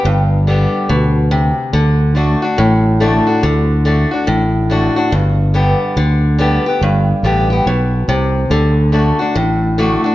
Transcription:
0.04 fretless electric bass G1, steel-string acoustic guitar G2
0.47 steel-string acoustic guitar D3 G3 B3 G4
0.89 fretless electric bass D2, steel-string acoustic guitar B2
1.31 steel-string acoustic guitar C3
1.73 fretless electric bass D2, steel-string acoustic guitar D3
2.15 steel-string acoustic guitar D3 A3 D4 F#4
2.42 steel-string acoustic guitar D4 F#4
2.58 fretless electric bass A1, steel-string acoustic guitar A2
3.00 steel-string acoustic guitar D3 A3 D4 F#4
3.27 steel-string acoustic guitar D4 F#4
3.43 fretless electric bass D2, steel-string acoustic guitar D3
3.85 steel-string acoustic guitar D3 A3 D4 F#4
4.11 steel-string acoustic guitar D4 F#4
4.27 fretless electric bass A1, steel-string acoustic guitar A2
4.70 steel-string acoustic guitar D3 A3 D4 F#4
4.96 steel-string acoustic guitar D4 F#4
5.12 fretless electric bass G1, steel-string acoustic guitar G2
5.54 steel-string acoustic guitar D3 G3 B3 G4
5.96 fretless electric bass D2, steel-string acoustic guitar D3
6.38 steel-string acoustic guitar D3 G3 B3 G4
6.66 steel-string acoustic guitar B3 G4
6.81 fretless electric bass G1, steel-string acoustic guitar G2
7.23 fretless electric bass A1, steel-string acoustic guitar D3 G3 B3 G4
7.50 steel-string acoustic guitar B3 G4
7.66 fretless electric bass B1, steel-string acoustic guitar B2
8.08 fretless electric bass C2, steel-string acoustic guitar C3
8.50 fretless electric bass D2, steel-string acoustic guitar D3
8.92 steel-string acoustic guitar D3 A3 D4 F#4
9.19 steel-string acoustic guitar D4 F#4
9.35 fretless electric bass A1, steel-string acoustic guitar A2
9.78 steel-string acoustic guitar D3 A3 D4 F#4
10.04 steel-string acoustic guitar D4 F#4

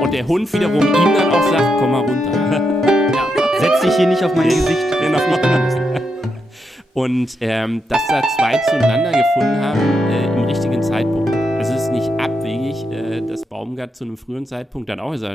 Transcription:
0.05 steel-string acoustic guitar E2
0.54 steel-string acoustic guitar G#3
0.79 steel-string acoustic guitar E3 D4, resonator guitar played with a steel bar D5
0.94 resonator guitar played with a steel bar C5
1.06 resonator guitar played with a steel bar G4
1.19 resonator guitar played with a steel bar D5
1.31 steel-string acoustic guitar G#4, resonator guitar played with a steel bar C5
1.46 resonator guitar played with a steel bar G4
1.58 steel-string acoustic guitar B2, resonator guitar played with a steel bar G#4
2.08 steel-string acoustic guitar D4
2.33 steel-string acoustic guitar E3 G#3
2.83 steel-string acoustic guitar D4
2.88 resonator guitar played with a steel bar G4
3.08 steel-string acoustic guitar D3
3.13 resonator guitar played with a steel bar C5
3.38 resonator guitar played with a steel bar D5
3.59 steel-string acoustic guitar C4
3.63 resonator guitar played with a steel bar E5
3.87 steel-string acoustic guitar A3 F#4
4.36 steel-string acoustic guitar E4
4.50 steel-string acoustic guitar F#4
4.64 steel-string acoustic guitar A2, resonator guitar played with a steel bar D5
4.92 resonator guitar played with a steel bar D5
5.15 steel-string acoustic guitar F#4, resonator guitar played with a steel bar C5
5.43 steel-string acoustic guitar C3, resonator guitar played with a steel bar C5
6.23 steel-string acoustic guitar A2
7.94 resonator guitar played with a steel bar A5
8.09 resonator guitar played with a steel bar G5
8.23 resonator guitar played with a steel bar A5
8.39 resonator guitar played with a steel bar G5
8.53 resonator guitar played with a steel bar E5
8.67 resonator guitar played with a steel bar D5
8.80 steel-string acoustic guitar A#2, resonator guitar played with a steel bar E5
9.13 resonator guitar played with a steel bar F5
9.40 steel-string acoustic guitar G#3
9.73 steel-string acoustic guitar A2 E3 G3
9.79 steel-string acoustic guitar C#4 G4
11.27 steel-string acoustic guitar G4
11.33 steel-string acoustic guitar E5

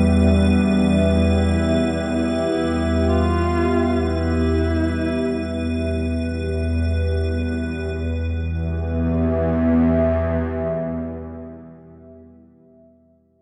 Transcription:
Already playing: synth drone E2 G3, analog synth pad B3 G4 E5, ambient pad B4
0.20 horsehead fiddle D4
1.16 horsehead fiddle E4
2.13 horsehead fiddle E4
3.09 horsehead fiddle F4
4.06 horsehead fiddle E4
7.94 synth drone E2 E3, analog synth pad B3
8.10 analog synth pad G4
8.24 analog synth pad E5

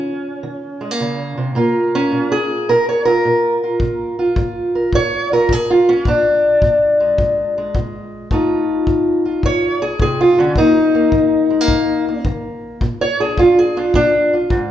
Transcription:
Already playing: steel-string acoustic guitar D#3 C#4
0.43 steel-string acoustic guitar D#3
0.81 steel-string acoustic guitar G#3
0.91 steel-string acoustic guitar A#3
1.00 steel-string acoustic guitar C#3
1.37 steel-string acoustic guitar C3
1.55 steel-string acoustic guitar A#2 A#3 F4 A#4
1.95 steel-string acoustic guitar C#4
2.12 steel-string acoustic guitar A#2
2.32 steel-string acoustic guitar G#4
2.69 steel-string acoustic guitar A#2 A#4
2.89 steel-string acoustic guitar C#5
3.05 steel-string acoustic guitar F4 A#4
3.25 steel-string acoustic guitar A#2
3.64 steel-string acoustic guitar F4
3.80 steel-string acoustic guitar A#2, kick
4.19 steel-string acoustic guitar F4
4.36 steel-string acoustic guitar A#2, kick
4.75 steel-string acoustic guitar A#4
4.93 steel-string acoustic guitar A#2 C#5, kick
5.32 steel-string acoustic guitar F4 A#4
5.49 steel-string acoustic guitar A#2 G#4, kick
5.70 steel-string acoustic guitar F4
5.89 steel-string acoustic guitar C#4
6.05 steel-string acoustic guitar A#2 D4, kick
6.62 steel-string acoustic guitar A#2, kick
7.00 steel-string acoustic guitar G#3
7.18 steel-string acoustic guitar A#2, kick
7.58 steel-string acoustic guitar G#3
7.75 steel-string acoustic guitar A#2, kick
8.31 steel-string acoustic guitar F2 A3 D#4 F4, kick
8.87 steel-string acoustic guitar F2, kick
9.25 steel-string acoustic guitar F4
9.43 steel-string acoustic guitar F2 C#5, kick
9.82 steel-string acoustic guitar G#4
10.00 steel-string acoustic guitar C3 G#4, kick
10.21 steel-string acoustic guitar F4
10.38 steel-string acoustic guitar D3 C#4
10.56 steel-string acoustic guitar D#3 A#3 D#4, kick
10.95 steel-string acoustic guitar A#3
11.12 steel-string acoustic guitar D#3, kick
11.50 steel-string acoustic guitar G#3
11.61 steel-string acoustic guitar A#3
11.68 steel-string acoustic guitar D#3, kick
12.08 steel-string acoustic guitar A#3
12.25 steel-string acoustic guitar D#3, kick
12.81 steel-string acoustic guitar A#2, kick
13.01 steel-string acoustic guitar C#5
13.20 steel-string acoustic guitar D4 G#4
13.38 steel-string acoustic guitar A#2 F4, kick
13.59 steel-string acoustic guitar G#4
13.77 steel-string acoustic guitar D4 F4
13.94 steel-string acoustic guitar A#2 D4, kick
14.33 steel-string acoustic guitar F4
14.50 steel-string acoustic guitar G#2, kick

